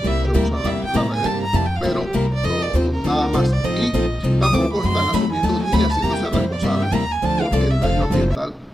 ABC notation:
X:1
M:4/4
L:1/8
Q:"Swing" 1/4=201
K:F
V:1 name="Violin"
e G B d e g b _a | a b (3a g f e G B d | _e d c B A B c d | _e4 z _e' d' =b |
c'2 =b _a =a _a b =a | (3b g e c d e g b _a | a f d e f A c e |]
V:2 name="Steel-string acoustic guitar"
[C,G,B,EG] z [C,G,B,EG] z [C,G,B,EG] z [C,G,B,EG] z | [C,G,B,EG] z [C,G,B,EG] z [C,G,B,EG] z [C,G,B,EG] z | [F,C_EA] z [F,CEA] z [F,CEA] z [F,CEA] z | [F,C_EA] z [F,CEA] z [F,CEA] z [F,CEA] z |
[C,^F,A,^D^F] z [C,F,A,DF] z [C,F,A,DF] z [C,F,A,DF] z | [C,G,B,EG] z [C,G,B,EG] z [C,G,B,EG] z [C,G,B,EG] z | [D,F,CDA] z [D,F,CDA] z [D,F,CDA] z [D,F,CDA] z |]
V:3 name="Steel-string acoustic guitar"
[C,G,B,EG] z [C,G,B,EG] z [C,G,B,EG] z [C,G,B,EG] z | [C,G,B,EG] z [C,G,B,EG] z [C,G,B,EG] z [C,G,B,EG] z | [F,C_EA] z [F,CEA] z [F,CEA] z [F,CEA] z | [F,C_EA] z [F,CEA] z [F,CEA] z [F,CEA] z |
[^F,C^DA] z [F,CDA] z [F,CDA] z [F,CDA] z | [C,G,B,EG] z [C,G,B,EG] z [C,G,B,EG] z [C,G,B,EG] z | [D,F,CDA] z [D,F,CDA] z [D,F,CDA] z [D,F,CDA] z |]
V:4 name="Upright bass" clef=bass
C,,2 D,,2 E,, z A,,2 | G,,2 F,,2 E,, z C,,2 | F,,2 _E,,2 D,,2 C,,2 | A,,,2 B,,,2 C,,2 D,,2 |
^F,,2 =F,,2 ^D,,2 =D,,2 | E,,2 F,,2 G,,2 _E,,2 | D,,2 C,,2 F,,,2 ^F,,,2 |]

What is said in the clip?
se usan las redes, pero nada más. Y tampoco están asumiendo ni haciéndose responsables por el daño ambiental